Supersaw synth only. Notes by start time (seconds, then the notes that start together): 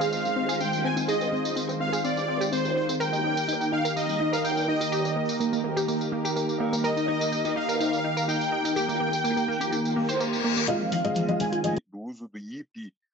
Already playing: F5
0.12 F5
0.60 G5
0.84 G#5
1.08 D#5
1.80 F5
2.04 D5
2.52 C5
3.00 G5
3.72 F5
3.96 D#5
4.33 F5
4.44 G5
4.68 D#5
6.84 D#5
7.56 F5
7.80 F5
8.28 G5
8.76 G5
10.68 F5
11.40 G#5
11.64 G#5